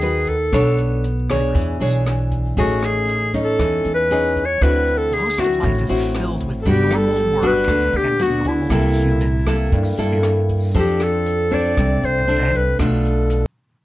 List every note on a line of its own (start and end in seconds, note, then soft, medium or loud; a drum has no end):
0.00 0.49 D#2 medium
0.00 0.50 D#3 medium
0.00 0.35 D#4 soft
0.00 0.35 F#4 soft
0.00 0.31 G#4 medium
0.00 0.35 B4 soft
0.00 closed hi-hat soft
0.27 0.79 A4 medium
0.27 kick soft
0.27 closed hi-hat soft
0.52 1.51 B1 medium
0.52 1.53 B3 medium
0.52 1.04 D4 medium
0.52 1.04 A4 medium
0.52 1.04 C#5 medium
0.52 kick soft
0.52 cross-stick medium
0.52 closed hi-hat soft
0.78 closed hi-hat soft
1.04 closed hi-hat soft
1.29 1.77 D4 medium
1.29 1.77 G#4 medium
1.29 1.77 C#5 medium
1.29 kick soft
1.29 cross-stick medium
1.29 closed hi-hat soft
1.55 1.79 E2 medium
1.55 2.55 E3 medium
1.55 kick medium
1.55 closed hi-hat soft
1.80 2.53 B1 medium
1.80 2.53 D4 medium
1.80 2.53 G#4 medium
1.80 2.54 C#5 medium
1.80 closed hi-hat soft
2.06 cross-stick medium
2.06 closed hi-hat soft
2.31 kick soft
2.31 closed hi-hat soft
2.57 3.55 A1 medium
2.57 3.57 A3 medium
2.57 3.30 C#4 medium
2.57 3.30 D#4 soft
2.57 2.87 F#4 medium
2.57 3.30 G#4 medium
2.57 kick medium
2.57 closed hi-hat soft
2.83 3.35 G#4 medium
2.83 cross-stick soft
2.83 closed hi-hat soft
3.09 closed hi-hat soft
3.34 4.06 C#4 medium
3.34 4.07 D#4 medium
3.34 kick soft
3.34 closed hi-hat soft
3.43 3.91 A4 medium
3.59 3.83 E2 medium
3.59 4.59 E3 soft
3.59 kick medium
3.59 cross-stick medium
3.59 closed hi-hat soft
3.85 4.58 E2 medium
3.85 closed hi-hat soft
3.94 4.47 B4 medium
4.11 4.44 C#4 soft
4.11 4.44 D#4 soft
4.11 4.44 G#4 medium
4.11 closed hi-hat soft
4.36 kick soft
4.36 closed hi-hat soft
4.46 4.64 C#5 medium
4.61 5.60 D2 medium
4.61 5.62 D3 medium
4.61 5.13 C4 soft
4.61 5.13 E4 medium
4.61 5.13 F#4 medium
4.61 4.99 B4 medium
4.61 kick medium
4.61 cross-stick medium
4.61 closed hi-hat soft
4.88 closed hi-hat soft
4.97 5.15 A4 medium
5.13 5.42 G#4 medium
5.13 closed hi-hat soft
5.38 5.85 C4 medium
5.38 5.85 E4 medium
5.38 5.86 F#4 medium
5.38 5.90 F#4 medium
5.38 kick soft
5.38 cross-stick medium
5.38 closed hi-hat soft
5.63 5.88 A1 medium
5.63 6.63 A2 medium
5.63 kick medium
5.63 closed hi-hat soft
5.89 6.62 A1 medium
5.89 6.62 C4 medium
5.89 6.62 E4 medium
5.89 6.62 F#4 medium
5.89 closed hi-hat soft
6.15 cross-stick soft
6.15 closed hi-hat soft
6.40 kick soft
6.40 closed hi-hat soft
6.62 7.64 G1 medium
6.62 7.66 G3 medium
6.62 7.17 B3 medium
6.62 7.17 D4 medium
6.62 6.71 A4 medium
6.62 kick medium
6.62 closed hi-hat soft
6.67 7.17 F#4 medium
6.67 6.97 G4 medium
6.91 cross-stick medium
6.91 closed hi-hat soft
6.96 7.48 A4 loud
7.16 closed hi-hat soft
7.42 8.15 B3 medium
7.42 8.15 D4 medium
7.42 8.15 F#4 medium
7.42 kick soft
7.42 closed hi-hat soft
7.46 7.99 B4 medium
7.68 7.92 D2 medium
7.68 8.68 D3 medium
7.68 kick soft
7.68 cross-stick medium
7.68 closed hi-hat soft
7.93 8.66 D2 medium
7.93 closed hi-hat soft
7.97 8.24 G4 medium
8.19 8.66 B3 soft
8.19 8.67 D4 soft
8.19 8.67 F#4 medium
8.19 8.46 F#4 medium
8.19 closed hi-hat soft
8.45 10.21 E4 medium
8.45 kick soft
8.45 closed hi-hat soft
8.70 9.68 C2 medium
8.70 9.70 C3 soft
8.70 9.21 A#3 medium
8.70 9.21 E4 medium
8.70 9.21 A4 medium
8.70 kick medium
8.70 cross-stick medium
8.70 closed hi-hat soft
8.96 closed hi-hat soft
9.21 closed hi-hat soft
9.46 9.94 A#3 medium
9.46 9.94 E4 medium
9.46 9.94 A4 medium
9.46 kick soft
9.46 cross-stick medium
9.46 closed hi-hat soft
9.72 9.96 G2 medium
9.72 10.72 G2 soft
9.72 kick medium
9.72 closed hi-hat soft
9.98 10.71 G2 medium
9.98 10.71 A#3 medium
9.98 10.71 E4 medium
9.98 10.71 A4 medium
9.98 closed hi-hat soft
10.23 cross-stick medium
10.23 closed hi-hat soft
10.49 kick soft
10.49 closed hi-hat soft
10.74 11.73 F2 medium
10.74 11.74 F3 medium
10.74 11.47 C4 soft
10.74 11.47 D4 soft
10.74 11.48 A4 medium
10.74 kick medium
10.74 closed hi-hat soft
10.79 11.05 G4 medium
11.00 11.56 A4 medium
11.00 cross-stick soft
11.00 closed hi-hat soft
11.26 closed hi-hat soft
11.51 12.24 C4 medium
11.51 12.24 D4 medium
11.51 12.24 A4 medium
11.51 12.07 D5 medium
11.51 kick soft
11.51 closed hi-hat soft
11.77 12.01 C2 medium
11.77 12.76 C3 medium
11.77 kick medium
11.77 cross-stick medium
11.77 closed hi-hat soft
12.02 12.75 C2 medium
12.02 12.58 C5 medium
12.02 closed hi-hat soft
12.27 12.61 C4 soft
12.27 12.61 D4 soft
12.27 12.61 A4 medium
12.27 closed hi-hat soft
12.54 12.80 B4 medium
12.54 kick soft
12.54 closed hi-hat soft
12.79 13.46 B1 medium
12.79 13.46 B2 medium
12.79 13.46 A3 medium
12.79 13.46 D4 medium
12.79 13.46 F4 medium
12.79 13.46 A4 medium
12.79 kick medium
12.79 cross-stick medium
12.79 closed hi-hat soft
13.05 closed hi-hat soft
13.30 closed hi-hat soft